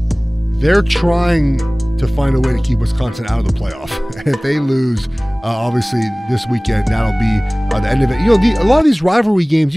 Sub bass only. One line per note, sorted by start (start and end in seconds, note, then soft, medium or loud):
0.00 1.34 A1 medium
1.37 3.03 A1 medium
3.28 3.48 A1 medium
3.49 3.68 A1 medium
4.97 5.15 E1 loud
5.18 5.37 G1 loud
6.66 8.10 G1 loud
8.13 8.82 G1 medium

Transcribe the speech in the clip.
They're trying to find a way to keep Wisconsin out of the playoff. if they lose, uh, obviously this weekend, that'll be uh, the end of it. You know, the, a lot of these rivalry games.